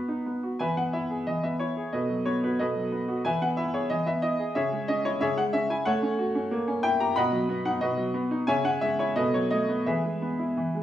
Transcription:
grand piano
Already playing: B3
0.08 D#4
0.26 B3
0.43 F#4
0.59 E3 B4 E5 G#5
0.77 B3 F#5
0.93 E4 E5
1.10 G#4
1.27 E3 D#5
1.43 B3 E5
1.60 E4 C#5
1.77 G#4
1.93 B2 A4 B4 D#5
2.10 F#3
2.25 B3 C#5
2.43 F#4 B4
2.59 B2 A4 B4 D#5
2.75 F#3
2.92 B3
3.08 F#4
3.24 E3 B4 E5 G#5
3.41 B3 F#5
3.57 E4 E5
3.74 G#4 C#5
3.90 E3 D#5
4.06 B3 E5
4.22 E4 D#5
4.39 G#4
4.55 C#3 G#4 C#5 E5
4.72 G#3
4.88 C#4 D#5
5.04 E4 C#5
5.21 C#3 G#4 C#5 E5
5.37 G#3 F#5
5.53 C#4 E5
5.70 E4 G#5
5.85 A3 A4 C#5 F#5
6.02 C#4
6.19 F#4
6.35 C#4
6.51 A#3
6.68 C#4
6.83 E4 G5
7.00 G4 A#5
7.16 B2 D#5 F#5 B5
7.32 F#3
7.49 B3
7.65 D#4 F#5
7.81 B2 F#4 B4 D#5
7.97 F#3
8.14 B3
8.31 D#4
8.47 C#3 C#5 E5 G#5
8.65 C#4 F#5
8.81 G#3 E5
8.99 E4 C#5
9.16 B2 A4 B4 D#5
9.34 F#3 C#5
9.51 A3 D#5
9.69 B3
9.86 E3 G#4 B4 E5
10.04 G#3
10.22 B3
10.39 E4
10.57 E3
10.75 G#3

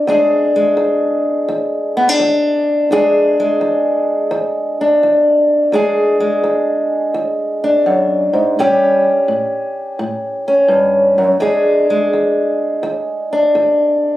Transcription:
steel-string acoustic guitar
0.07 E2 G#3 D4 G#4
0.56 G#3
0.77 E2
1.48 E2
1.97 B3
2.09 D4
2.20 E2
2.91 E2 G#3 D4 G#4
3.40 G#3
3.61 E2
4.31 E2
4.81 D4
5.03 E2
5.72 E2 G#3 D4 G#4
6.20 G#3
6.44 E2
7.14 E2
7.64 D4
7.86 F#2
8.33 G#2
8.59 A2 G3 C#4 G4
9.28 A2
9.99 A2
10.48 C#4
10.68 G2
11.18 F#2
11.40 E2 G#3 D4 G#4
11.90 G#3
12.13 E2
12.83 E2
13.33 D4
13.55 E2

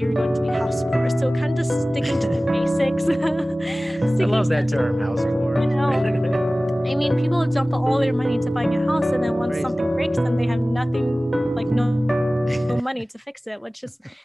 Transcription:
tine electric piano
Already playing: B2 A3 C#4 D4 A4
0.16 F#4 D5
0.48 F#5
0.55 G4 E5
0.93 B2 B3 E4 G4 E5
1.70 D4 B4
2.09 E4 C#5
2.47 E3 G3 D4 E4 C#5
4.02 B2 A3 D4 B4
4.72 A#4
4.78 D4 B4
5.17 E4 C#5
5.56 B2 A3 D4 F#4 D5
5.94 G4 E5
6.27 C#5
6.33 F#4 D5
7.03 C#5
7.10 B2 B3 D4 E4 B4
7.87 D4 A4
8.25 D4 B4
8.63 E3 G3 D4 E4 C#5
9.02 F#4 D5
9.79 E4 C#5
10.17 B2 B3 E4 B4
10.94 C#4 G#4
11.33 D4 B4
11.71 B2 A3 D4
12.09 F#4 D5

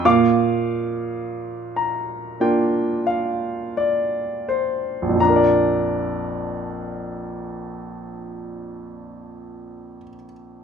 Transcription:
grand piano
0.05 A#2 F5 D6
1.76 A#5
2.40 A#3 D4 F4 G5
3.07 F5
3.77 D5
4.49 C5
5.02 A#1
5.09 F2
5.15 F3
5.20 D4 A#5
5.29 A#4
5.36 D5

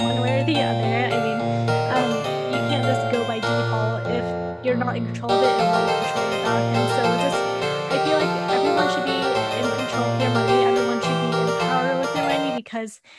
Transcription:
harpsichord
0.00 A#2 A#5
0.27 A5
0.55 A#2 G5
0.83 C3
1.11 D3 F5
1.40 A#2
1.68 D#3 A#4
1.96 D3 C5
2.11 D5
2.24 C3 D#5
2.53 A#2 F5
2.69 G5
2.83 A2 F5
3.13 C5
3.43 A#2 A#3 D4 A#4
4.05 F2
4.68 A#1
5.29 G3 D#4 G4
5.44 G4 A#4
5.59 F3 F4 A4
5.73 G4 A#4
5.87 D#3 A4 C5
6.02 C5 D#5
6.16 C3 A#4 D5
6.32 C5 D#5
6.45 A#2 A#4 D5
6.74 G3 A4 C5
6.89 G4 A#4
7.04 F3 A4 C5
7.18 C5 D#5
7.32 C3 A#4 D5
7.62 D3 A4 C5
7.91 D#3 G4 A#4
8.05 D#4 G4
8.20 F3 F4 A4
8.48 G3 D#4 G4
8.65 F4 A4
8.77 F#3 D4 F#4
9.07 F#4 A4
9.22 G4 A#4
9.35 A2 A4 C5
9.51 C5 D#5
9.63 A#4 D5
9.79 C5 D#5
9.92 A#2 A#4 D5
10.20 A4 C5
10.35 G4 A#4
10.48 C3 G4 C5
10.76 A#4 D5
11.03 E3 G4 C5
11.32 G4 A#4
11.47 A#4 D5
11.60 F3 A4 C5
12.03 A#4 D5
12.16 D#3 D#5
12.23 F5
12.30 C5 D#5

